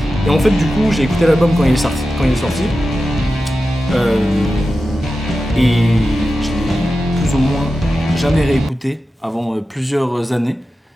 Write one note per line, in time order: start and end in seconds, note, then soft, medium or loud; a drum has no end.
0.00 0.13 D1 medium
0.00 0.13 D2 medium
0.00 0.14 D3 medium
0.14 0.38 G1 medium
0.14 0.39 G2 medium
0.14 0.40 G3 loud
0.14 kick loud
0.39 1.06 D1 medium
0.39 1.09 D2 medium
0.39 1.09 D3 loud
0.39 kick loud
0.39 crash loud
0.84 open hi-hat medium
1.09 1.64 F1 medium
1.09 1.65 F2 medium
1.09 1.66 F3 loud
1.09 snare loud
1.09 open hi-hat medium
1.53 open hi-hat medium
1.65 2.20 D1 loud
1.65 2.22 D2 medium
1.65 2.22 D3 medium
1.65 kick loud
1.65 snare soft
1.79 open hi-hat medium
2.22 2.68 E1 loud
2.22 2.70 E2 medium
2.22 2.70 E3 medium
2.22 kick loud
2.22 open hi-hat medium
2.47 snare loud
2.47 open hi-hat medium
2.70 3.15 D1 loud
2.70 3.18 D2 loud
2.70 3.18 D3 loud
2.70 kick loud
2.92 open hi-hat medium
3.17 3.85 C2 medium
3.17 3.88 C3 medium
3.17 3.89 C4 loud
3.17 kick loud
3.17 open hi-hat medium
3.62 open hi-hat medium
3.88 4.42 G1 medium
3.88 4.45 G2 medium
3.88 4.46 G3 loud
3.88 snare loud
3.88 open hi-hat medium
4.31 open hi-hat medium
4.45 4.57 A#1 loud
4.45 4.58 A#2 medium
4.45 4.58 A#3 loud
4.45 kick loud
4.45 snare soft
4.57 5.00 D1 medium
4.57 4.94 D2 medium
4.57 kick medium
4.57 open hi-hat medium
5.02 5.48 D1 medium
5.02 5.49 D2 medium
5.02 5.49 D3 medium
5.02 open hi-hat medium
5.28 snare loud
5.28 open hi-hat medium
5.50 5.95 A#1 loud
5.50 5.98 A#2 loud
5.50 5.98 A#3 loud
5.50 kick loud
5.72 open hi-hat medium
5.98 6.64 D1 medium
5.98 6.68 D2 medium
5.98 6.68 D3 loud
5.98 kick loud
5.98 open hi-hat medium
6.42 open hi-hat medium
6.67 7.21 F1 medium
6.67 7.24 F2 medium
6.67 7.25 F3 loud
6.67 snare loud
6.67 open hi-hat medium
7.13 open hi-hat medium
7.25 7.78 D1 loud
7.25 7.81 D2 medium
7.25 7.81 D3 medium
7.25 kick loud
7.25 snare soft
7.39 open hi-hat medium
7.82 8.26 E1 medium
7.82 8.29 E2 medium
7.82 8.29 E3 loud
7.82 kick loud
7.82 open hi-hat medium
8.08 snare loud
8.08 open hi-hat medium
8.30 8.69 D1 loud
8.30 8.69 D2 medium
8.30 8.69 D3 loud
8.30 kick loud
8.52 open hi-hat medium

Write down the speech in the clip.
Et en fait, du coup, j'ai écouté l'album quand il est sorti. Quand il est sorti Euh, et je l'ai plus ou moins jamais réécouté avant euh, plusieurs années.